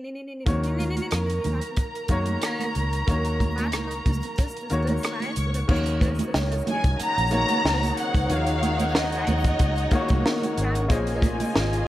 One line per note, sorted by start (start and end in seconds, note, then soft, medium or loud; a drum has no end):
0.46 0.98 D#2 medium
0.46 1.68 D#3 medium
0.46 1.69 A#3 medium
0.46 1.69 F#4 medium
0.46 5.00 A#4 medium
0.46 1.70 C#5 medium
0.46 4.99 A#5 medium
0.46 kick medium
0.46 closed hi-hat medium
0.46 muted conga soft
0.46 low conga medium
0.63 closed hi-hat medium
0.80 closed hi-hat medium
0.80 high conga medium
0.97 closed hi-hat soft
0.97 high conga medium
1.11 1.38 F2 medium
1.11 2.74 A#4 medium
1.11 cross-stick loud
1.11 closed hi-hat medium
1.11 muted conga soft
1.30 closed hi-hat medium
1.44 1.59 D#2 medium
1.44 closed hi-hat medium
1.44 muted conga soft
1.44 high conga medium
1.44 low conga medium
1.61 closed hi-hat medium
1.77 kick medium
1.77 closed hi-hat medium
1.95 closed hi-hat soft
2.08 2.35 F#2 medium
2.08 3.01 D#3 medium
2.08 3.02 A#3 medium
2.08 3.02 F#4 medium
2.08 3.02 C#5 medium
2.08 kick medium
2.08 closed hi-hat medium
2.08 muted conga soft
2.26 closed hi-hat medium
2.26 high conga medium
2.42 cross-stick loud
2.42 closed hi-hat medium
2.60 closed hi-hat soft
2.60 high conga medium
2.75 3.02 C#2 medium
2.75 closed hi-hat medium
2.75 muted conga soft
2.93 closed hi-hat medium
3.07 3.74 D#2 loud
3.07 4.29 D#3 medium
3.07 4.30 A#3 medium
3.07 4.30 F#4 medium
3.07 4.31 C#5 medium
3.07 kick loud
3.07 closed hi-hat medium
3.07 muted conga soft
3.07 low conga medium
3.25 closed hi-hat medium
3.40 kick medium
3.40 closed hi-hat medium
3.40 muted conga soft
3.40 high conga medium
3.58 closed hi-hat medium
3.58 high conga medium
3.72 4.00 C#2 medium
3.72 cross-stick loud
3.72 closed hi-hat medium
3.72 muted conga soft
3.91 closed hi-hat medium
4.06 4.20 C#2 medium
4.06 kick medium
4.06 closed hi-hat medium
4.06 muted conga soft
4.06 high conga medium
4.06 low conga medium
4.23 closed hi-hat soft
4.38 kick medium
4.38 closed hi-hat medium
4.57 closed hi-hat soft
4.70 4.97 D#2 medium
4.70 5.62 D#3 medium
4.70 5.63 A#3 medium
4.70 5.63 F#4 medium
4.70 5.63 C#5 medium
4.70 closed hi-hat medium
4.70 muted conga soft
4.87 closed hi-hat medium
4.87 high conga medium
5.03 5.68 C#5 medium
5.03 5.68 C#6 medium
5.03 cross-stick loud
5.03 closed hi-hat medium
5.20 closed hi-hat medium
5.20 high conga medium
5.36 5.62 C#2 medium
5.36 closed hi-hat medium
5.36 muted conga soft
5.54 closed hi-hat medium
5.68 6.21 D#2 loud
5.68 11.87 C#3 medium
5.68 6.90 D#3 medium
5.68 10.86 F#3 medium
5.68 6.91 A#3 medium
5.68 8.27 A#3 medium
5.68 11.87 D#4 medium
5.68 6.91 F#4 medium
5.68 6.92 C#5 loud
5.68 kick loud
5.68 crash medium
5.68 low conga medium
5.86 closed hi-hat medium
6.01 kick medium
6.01 closed hi-hat medium
6.01 muted conga soft
6.01 high conga medium
6.19 closed hi-hat medium
6.19 high conga medium
6.34 6.60 C#2 medium
6.34 7.96 C#5 medium
6.34 snare loud
6.34 muted conga soft
6.52 closed hi-hat medium
6.67 6.98 G#5 loud
6.67 closed hi-hat medium
6.67 muted conga soft
6.67 high conga medium
6.67 low conga medium
6.84 6.96 C2 medium
6.84 kick loud
6.84 closed hi-hat medium
6.98 10.86 D#4 medium
6.98 10.86 C#5 medium
6.98 10.86 F#5 loud
6.98 7.32 A#5 loud
6.98 closed hi-hat medium
6.98 muted conga soft
7.18 7.43 A#1 medium
7.18 closed hi-hat medium
7.31 8.23 D#3 medium
7.31 8.23 A#3 medium
7.31 8.24 F#4 medium
7.31 8.24 C#5 medium
7.31 7.94 A#5 loud
7.31 closed hi-hat medium
7.31 high conga soft
7.48 closed hi-hat medium
7.48 high conga medium
7.65 7.90 C#2 medium
7.65 snare loud
7.82 closed hi-hat medium
7.82 high conga medium
7.97 8.31 F#5 loud
7.97 closed hi-hat medium
8.15 8.26 C#2 medium
8.15 kick medium
8.15 closed hi-hat medium
8.29 9.24 D#2 loud
8.29 9.51 D#3 medium
8.29 11.87 G#3 medium
8.29 9.51 A#3 medium
8.29 8.37 F4 medium
8.29 9.52 C#5 medium
8.29 8.96 F5 loud
8.29 closed hi-hat medium
8.29 low conga medium
8.37 9.55 F#4 medium
8.47 closed hi-hat medium
8.62 closed hi-hat medium
8.62 high conga medium
8.79 closed hi-hat medium
8.79 high conga medium
8.95 10.58 D#5 medium
8.95 snare loud
8.95 muted conga soft
9.12 closed hi-hat medium
9.27 9.53 D#2 medium
9.27 closed hi-hat medium
9.27 muted conga soft
9.27 high conga medium
9.27 low conga medium
9.44 kick loud
9.44 closed hi-hat medium
9.59 9.86 C#2 loud
9.59 kick loud
9.59 closed hi-hat medium
9.59 muted conga soft
9.78 closed hi-hat medium
9.91 10.83 D#3 medium
9.91 10.84 A#3 medium
9.91 10.00 F4 medium
9.91 10.85 C#5 loud
9.91 kick medium
9.91 closed hi-hat medium
9.91 high conga soft
10.00 10.88 F#4 medium
10.08 10.22 C2 medium
10.08 kick medium
10.08 closed hi-hat medium
10.08 high conga medium
10.25 11.19 A#4 medium
10.25 snare loud
10.42 closed hi-hat medium
10.42 high conga medium
10.58 10.90 G#1 medium
10.58 closed hi-hat medium
10.58 muted conga soft
10.75 closed hi-hat medium
10.89 11.42 A#1 loud
10.89 11.87 A#3 medium
10.89 11.87 F4 medium
10.89 11.87 G#4 medium
10.89 11.87 C5 medium
10.89 11.87 C#5 medium
10.89 11.87 D#5 medium
10.89 11.87 D#5 loud
10.89 11.87 G#5 loud
10.89 kick loud
10.89 closed hi-hat medium
10.89 muted conga soft
10.89 low conga medium
11.07 closed hi-hat medium
11.22 kick loud
11.22 closed hi-hat medium
11.22 muted conga soft
11.22 high conga medium
11.40 closed hi-hat medium
11.40 high conga medium
11.56 11.81 G#1 medium
11.56 snare loud
11.73 closed hi-hat medium